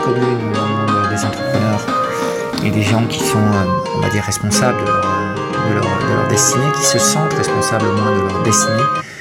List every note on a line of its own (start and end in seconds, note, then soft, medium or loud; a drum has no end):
0.00 0.37 A#3 medium
0.00 0.16 D#4 soft
0.00 0.16 G4 soft
0.00 0.32 G4 medium
0.00 0.16 A#4 medium
0.00 0.07 A#4 medium
0.05 0.27 D#2 medium
0.10 0.15 A#4 soft
0.16 0.22 A#4 medium
0.21 0.37 D#4 soft
0.21 0.37 G4 soft
0.21 0.37 A#4 medium
0.21 0.30 A#4 soft
0.21 riq medium
0.38 0.50 D#2 medium
0.38 0.51 D#4 soft
0.38 0.52 G4 soft
0.38 0.51 A#4 medium
0.50 0.87 C#2 loud
0.50 0.87 C#3 medium
0.50 0.83 G#4 medium
0.50 riq soft
0.55 0.86 C#5 medium
0.70 0.85 C#4 soft
0.70 0.85 D#4 soft
0.70 0.85 F4 soft
0.86 1.14 C#4 soft
0.86 1.14 D#4 soft
0.86 1.14 F4 soft
0.86 1.02 C5 medium
0.86 1.03 D#5 medium
0.86 riq medium
1.02 1.26 C#2 medium
1.02 1.36 G#3 medium
1.02 1.19 F5 medium
1.02 1.20 G#5 medium
1.20 1.36 C#4 soft
1.20 1.36 D#4 soft
1.20 1.38 F4 medium
1.20 1.28 C#5 medium
1.20 1.26 F5 medium
1.20 riq medium
1.36 1.48 C2 medium
1.36 1.51 C#4 soft
1.36 1.51 D#4 soft
1.36 1.51 F4 medium
1.36 1.53 C#5 medium
1.36 1.52 F5 medium
1.53 1.86 A#1 loud
1.53 1.86 A#3 medium
1.53 1.69 D5 medium
1.53 1.70 F5 medium
1.53 riq medium
1.70 1.85 G#4 soft
1.70 1.85 A#4 soft
1.70 1.86 A#4 medium
1.70 1.86 D5 medium
1.70 1.87 D5 medium
1.86 2.13 G#4 soft
1.86 2.13 A#4 soft
1.86 2.02 C5 medium
1.86 2.13 D5 soft
1.86 2.03 D#5 medium
1.86 riq medium
2.03 2.25 A#1 medium
2.03 2.37 F3 medium
2.03 2.49 A#4 medium
2.03 2.49 D5 medium
2.22 2.38 G#4 soft
2.22 2.38 A#4 soft
2.22 2.39 D5 medium
2.22 riq medium
2.37 2.47 D2 medium
2.37 2.51 G#4 soft
2.37 2.51 A#4 soft
2.37 2.51 D5 soft
2.53 2.85 D#2 medium
2.53 2.86 D#3 medium
2.53 riq medium
2.73 2.86 C#4 soft
2.73 2.86 D#4 soft
2.73 2.86 G#4 medium
2.86 3.00 C#4 soft
2.86 2.99 D#4 soft
2.86 3.00 G#4 medium
2.86 riq medium
3.03 3.24 D#2 medium
3.03 3.35 D#3 medium
3.19 3.33 C#4 soft
3.19 3.34 D#4 soft
3.19 3.49 G4 medium
3.19 3.35 G4 soft
3.19 3.52 A#4 medium
3.19 riq medium
3.35 3.46 D#2 medium
3.35 3.47 C#4 medium
3.35 3.48 D#4 soft
3.35 3.49 G4 soft
3.52 3.82 C5 medium
3.86 4.00 A#4 medium
4.02 4.36 G#4 medium
4.49 4.84 G#1 medium
4.49 4.82 G#3 medium
4.54 4.84 G#4 medium
4.54 4.83 C5 loud
4.65 4.82 D#4 soft
4.65 4.83 G#4 soft
4.65 4.83 C5 medium
4.83 5.10 D#4 soft
4.83 5.11 G#4 soft
4.83 5.10 C5 soft
4.83 5.00 C5 medium
4.83 5.00 D#5 medium
5.00 5.32 G#1 medium
5.00 5.33 D#3 medium
5.00 5.32 G#4 medium
5.00 5.32 C5 loud
5.17 5.32 D#4 medium
5.17 5.33 G#4 medium
5.17 5.33 C5 medium
5.33 5.46 D#4 medium
5.33 5.48 G4 medium
5.33 5.46 G#4 medium
5.33 5.50 A#4 medium
5.33 5.47 C5 medium
5.49 5.82 F1 loud
5.49 5.82 F3 medium
5.49 5.80 G#4 medium
5.49 5.82 C5 loud
5.66 5.81 D#4 medium
5.66 5.81 F4 soft
5.66 5.82 G#4 medium
5.82 6.09 D#4 soft
5.82 6.09 F4 medium
5.82 6.09 G#4 medium
5.82 5.99 A#4 medium
5.82 5.98 C#5 loud
5.99 6.31 F1 medium
5.99 6.31 C3 medium
5.99 6.30 G#4 medium
5.99 6.30 C5 loud
6.16 6.33 D#4 medium
6.16 6.32 F4 soft
6.16 6.33 G#4 medium
6.33 6.46 D#4 medium
6.33 6.46 F4 soft
6.33 6.48 G#4 medium
6.33 6.46 G#4 medium
6.33 6.48 C5 medium
6.48 6.80 C#2 medium
6.48 6.80 C#3 medium
6.48 6.80 G#4 loud
6.48 6.81 C#5 loud
6.66 6.79 C#4 soft
6.66 6.79 F4 soft
6.66 6.81 G#4 medium
6.80 7.07 C#4 medium
6.80 7.07 F4 soft
6.80 7.08 G#4 medium
6.80 6.97 C#5 medium
6.80 6.98 F5 loud
6.97 7.29 C#2 medium
6.97 7.30 G#3 medium
6.97 7.29 G#4 loud
6.97 7.29 C#5 medium
7.15 7.29 C#4 medium
7.15 7.30 F4 medium
7.15 7.31 G#4 medium
7.30 7.43 C#4 medium
7.30 7.44 F4 medium
7.30 7.43 G4 medium
7.30 7.44 G#4 medium
7.30 7.46 A#4 medium
7.45 7.79 D#2 medium
7.45 7.78 D#3 medium
7.45 7.76 G4 medium
7.45 7.79 C5 medium
7.63 7.77 A#3 soft
7.63 7.77 D#4 soft
7.63 7.78 G4 soft
7.78 7.93 A#3 soft
7.78 8.05 D#4 soft
7.78 8.06 G4 soft
7.78 7.94 C#5 medium
7.82 7.96 A#4 medium
7.95 8.28 D#2 medium
7.95 8.11 A#3 medium
7.95 8.27 C5 medium
7.99 8.28 G4 medium
8.12 8.27 A#3 soft
8.12 8.27 D#4 soft
8.12 8.28 G4 soft
8.28 8.42 A#3 medium
8.28 8.42 D#4 soft
8.28 8.42 G4 medium
8.28 8.44 C5 medium
8.33 8.46 G#4 medium
8.45 8.78 G#1 loud
8.45 8.78 G#3 medium
8.45 8.62 C5 loud
8.45 8.61 D#5 medium
8.61 8.77 D#4 soft
8.61 8.77 G#4 soft
8.61 8.78 C5 soft
8.61 8.78 F5 medium
8.65 8.79 C#5 medium
8.78 9.02 D#4 soft
8.78 9.02 G#4 soft
8.78 9.02 C5 soft
8.78 8.94 C5 medium
8.78 8.94 D#5 loud
8.93 9.02 G#1 medium
8.93 9.02 D#3 medium
8.93 9.02 C5 medium
8.93 9.02 D#5 loud